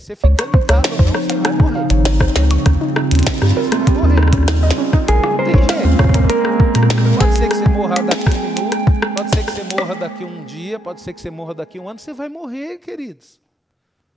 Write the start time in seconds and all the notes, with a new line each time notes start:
0.23 C#2 C#3 F3 C4 D#4 C#5
0.39 C#6, cross-stick, closed hi-hat
0.54 C5, kick
0.69 C#2 C#5, cross-stick, closed hi-hat
0.84 C#5, snare, closed hi-hat
0.99 F2 C5, kick
1.14 C#5, cross-stick
1.30 F5, closed hi-hat
1.45 G#5, cross-stick, closed hi-hat
1.60 G#4, kick
1.75 F5
1.90 G#1 C#5, closed hi-hat
2.05 C#5, snare, closed hi-hat
2.20 C5, kick, cross-stick
2.36 C#2 C#5, snare
2.51 C#6, closed hi-hat
2.66 D#2 G3 C#4 F4, kick, cross-stick, closed hi-hat
2.81 D#4
2.96 D#4, cross-stick
3.11 D#2 C#4, closed hi-hat
3.15 closed hi-hat
3.19 closed hi-hat
3.23 D#4, kick, snare, closed hi-hat
3.27 closed hi-hat
3.30 closed hi-hat
3.34 closed hi-hat
3.38 G2 G4, cross-stick, closed hi-hat
3.57 A#4
3.72 A#3, cross-stick, closed hi-hat
3.87 G4, kick, closed hi-hat
4.02 D#2 D#4
4.17 D#4, cross-stick
4.23 cross-stick
4.28 cross-stick
4.33 C#4, kick, cross-stick, closed hi-hat
4.38 cross-stick
4.43 cross-stick
4.48 D#4, cross-stick, snare, closed hi-hat
4.63 D#5
4.71 snare
4.78 C#4
4.93 D#4, kick, cross-stick
5.08 A#1 G#3 A#3 C4 C#4 G#4 A#4, closed hi-hat
5.24 G#4, cross-stick
5.39 A#4 C5
5.54 A#1 C#5, kick
5.69 F5, cross-stick, snare, closed hi-hat
5.84 D#2 F4
5.99 C#5, kick, cross-stick
6.04 kick
6.09 kick
6.14 A#4, kick, closed hi-hat
6.19 kick
6.24 kick
6.30 A#4, closed hi-hat
6.45 G#4, cross-stick
6.60 A#4, kick
6.75 A#2 A#5, cross-stick, closed hi-hat
6.83 cross-stick
6.90 G#4, cross-stick, snare, closed hi-hat
6.98 cross-stick
7.05 A#4
7.20 A#1 G#4 A#4, kick, snare
7.36 G#4, closed hi-hat
7.51 G5, cross-stick, closed hi-hat
7.66 kick
7.96 cross-stick, closed hi-hat
8.11 snare, closed hi-hat
8.21 closed hi-hat
8.26 kick, cross-stick
8.32 closed hi-hat
8.57 closed hi-hat
8.72 cross-stick, closed hi-hat
8.87 kick
9.02 cross-stick
9.18 closed hi-hat
9.33 kick, snare, closed hi-hat
9.48 cross-stick
9.71 closed hi-hat
9.78 cross-stick